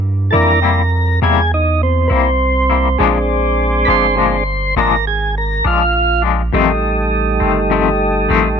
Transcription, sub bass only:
Already playing: G2
0.34 F2
1.22 E2
2.10 C2
3.00 A#1
3.88 G1
4.76 G#1
5.65 A#1
6.54 A1
7.41 G1
8.30 A1

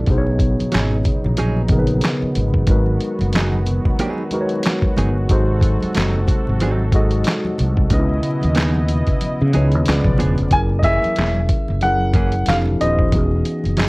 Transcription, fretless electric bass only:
0.08 B1
0.61 muted fretless electric bass stroke
0.74 G#1
1.26 A#1
2.23 muted fretless electric bass stroke
2.37 G#1
2.69 G#1
3.21 F#1
4.99 G1
5.31 G#1
5.84 muted fretless electric bass stroke
5.97 F#1
6.49 G#1
7.60 C2
7.91 C#2
8.44 D#2
9.41 C#3
9.56 C#2
9.75 D#2
9.88 C#2
10.05 B1
10.21 E1
10.40 F1
10.52 F#1
11.05 muted fretless electric bass stroke
11.18 E1
11.70 F#1
12.48 F1
12.81 D#1
13.13 E1
13.65 F#1

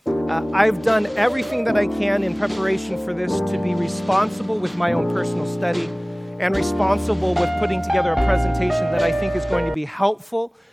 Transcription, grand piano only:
0.06 D#2 D#3 D4 F4 G4
0.88 A#4
1.09 C5
1.29 D5
1.50 D#5
1.68 D2 D3 C4 E4
1.72 F#4
2.52 A4
2.91 C5
3.27 G2 F3 A#3 D4
3.33 G4
4.87 A#2 F3
4.92 C4 D4
4.98 G#4
6.49 G3 A#3
6.56 D4
6.61 F4
7.36 F5
7.90 G5
8.17 C4 D#4 G4 F5
8.70 D#5
8.97 D5
9.52 A#4

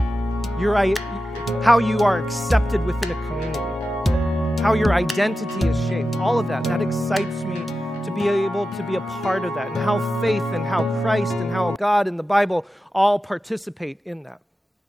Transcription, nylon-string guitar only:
Already playing: A#2 A#3 C#4
0.44 G#3
0.96 F4
1.47 G#3
1.99 C#4
2.51 G#3
3.03 F4
3.54 C#4
4.06 D#3
4.58 A#3
5.10 F#4
5.61 A#3
6.13 C#4
6.65 A#3
7.16 F#4
7.68 C#4
8.20 A#2
8.72 G#3
9.23 F4
9.75 G#3
10.27 C#4
10.79 G#3
11.30 F4

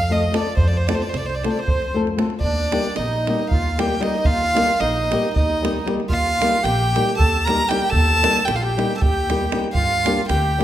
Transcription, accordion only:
0.11 D#5
0.34 D5
0.57 C5
0.67 D5
0.77 C5
0.87 D5
0.95 C5
1.02 D5
1.10 C5
1.17 D5
1.28 C5
1.36 D5
1.45 C5
1.54 D5
1.61 C5
2.43 D4
2.98 D#4
3.52 F4
3.80 G4
4.03 D#4
4.25 F4
4.81 D#4
5.36 D#4
6.08 F4
6.63 G4
7.17 A4
7.45 A#4
7.68 G4
7.90 A4
8.46 G4
8.56 F4
8.62 G4
8.96 A4
9.01 G4
9.75 F4
10.30 G4

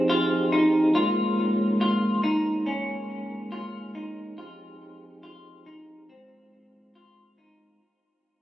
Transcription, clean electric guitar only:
0.10 F4
0.52 D#4
0.95 F4
1.81 F4
2.23 D#4
2.66 C#4
3.52 F4
3.95 D#4
4.38 F4
5.23 F4
5.66 D#4
6.09 C4
6.95 F4
7.38 D#4

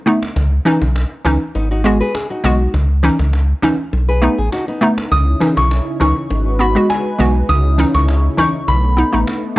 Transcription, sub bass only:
0.36 C#2
0.82 B1
1.25 C#2
1.55 G#1
2.44 B1
2.74 C#2
3.19 C#2
3.93 B1
4.38 A1
5.12 C#2
5.57 B1
6.01 C#2
6.30 G#1
7.19 B1
7.49 C#2
7.95 C#2
8.68 B1
9.13 A1

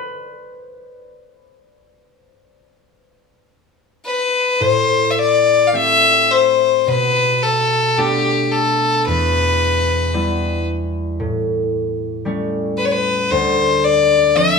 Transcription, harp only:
Already playing: B4
4.60 A2
5.73 A3 C4 G4
6.87 B2
7.97 A3 B3 D4
9.07 E2
10.14 G3 B3 E4
11.20 A2
12.25 G3 A3 C#4
13.31 D2
14.35 F3 C4 D4

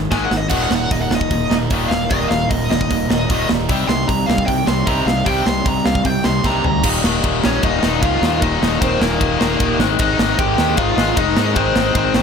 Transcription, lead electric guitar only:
0.12 G#5
0.24 F#5
0.37 D#5
0.49 F#5
0.63 F#5
0.76 F#5
0.92 D#5
1.02 F#5
1.15 D#5
1.89 F5
2.10 D#5
2.29 F5
2.49 D#5
2.70 D#5
3.89 C6
4.08 A#5
4.26 F5
4.46 G5
4.67 C6
4.87 A#5
5.06 F5
5.26 G5
5.46 C6
5.67 A#5
5.86 F5
6.06 G5
6.25 C6
6.46 A#5
6.66 A#5
7.44 C#4 C#5
7.63 D#4 D#5
8.01 F4 F5
8.42 D#4 D#5
8.81 C4 C5
9.00 A#3 A#4
10.00 D#4 D#5
10.19 D#4 D#5
10.38 G4 G5
10.77 F4 F5
11.17 D#4 D#5
11.56 C4 C5
11.95 C4 C5

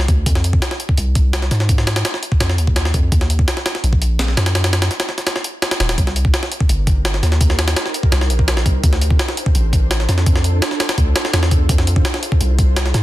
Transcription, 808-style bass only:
0.08 D2
0.26 F2
0.98 C2
1.51 G#2
2.41 F2
2.58 D#2
2.94 F2
3.12 D#2
3.84 A#1
4.37 F#2
5.80 D#1
5.98 C2
6.69 G1
7.23 D#2
8.12 C2
8.30 A#1
8.66 C2
8.83 D2
9.55 A1
10.09 F2
10.98 D2
11.33 E2
11.69 F2
12.41 C2
12.94 G#2

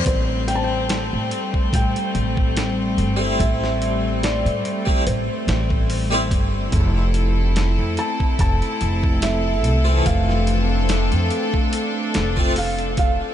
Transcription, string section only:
Already playing: C4
0.06 G3 A3
6.73 A3 C4 E4 A4
10.06 D4

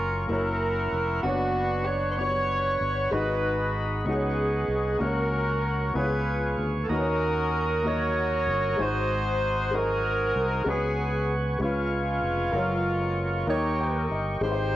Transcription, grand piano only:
Already playing: F#3 A#3 F4 C#5
0.28 A#3 E4 F#4 C#5
1.23 B3 D4 F#4 C#5
2.18 B3 D4 F#4 C#5
3.11 G#2 G#3 D#4 F#4 B4
4.04 B3 C#4 D#4 F#4
4.09 B4
4.15 C#5
4.99 C#3 A#3 C#4 F#4 C#5
5.94 C#3 B3 E4 G#4 C#5
6.01 F4
6.88 D#3 A#3 D#4 F#4
6.93 B4
6.99 C#5
7.82 A#3 D#4 F#4
7.87 D#5
8.77 G#2 G#3 D#4 F#4
8.81 C5
9.71 G#3 D#4 F#4
9.75 C5
10.64 C#3 G#3 C#4 F#4 B4
11.58 C#3 G#3 C#4 F4
11.63 B4
12.52 F#3 F4 A#4 C#5
13.47 D#3 D#4 G4 A#4 C#5
13.81 G5
14.11 D#5
14.41 G#2 G#3 D#4 G4
14.45 B4
14.52 C5

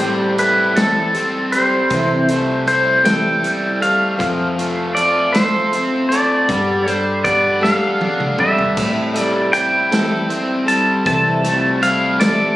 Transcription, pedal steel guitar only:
Already playing: C5
0.39 B4
0.76 A4
1.52 C5
2.68 C5
3.05 G5
3.82 F5
4.95 D5
5.33 C5
6.09 D5
6.91 C5
7.24 D5
7.63 F5
8.40 E5
9.21 D5
9.53 G5
10.68 A5
11.07 A5
11.83 F5
12.20 D5

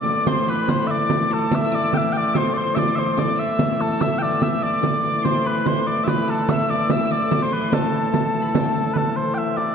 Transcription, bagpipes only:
Already playing: D5
0.28 C5
0.49 B4
0.69 C5
0.87 D5 E5
1.33 A4
1.55 E5
1.75 D5
1.94 E5 G5
2.13 G5
2.17 D5
2.34 C5 E5
2.54 C5 D5
2.75 D5 E5
2.95 C5 E5
3.19 D5
3.39 E5
3.81 A4
4.01 E5
4.19 D5 G5
4.42 E5
4.63 D5
5.25 C5
5.46 B4
5.67 C5
5.87 D5
6.04 B4 E5
6.30 A4
6.49 E5
6.70 D5
6.91 E5
7.12 D5
7.43 C5
7.52 B4
7.74 A4
8.93 A4 B4
9.16 C5
9.34 E5 G5
9.57 D5

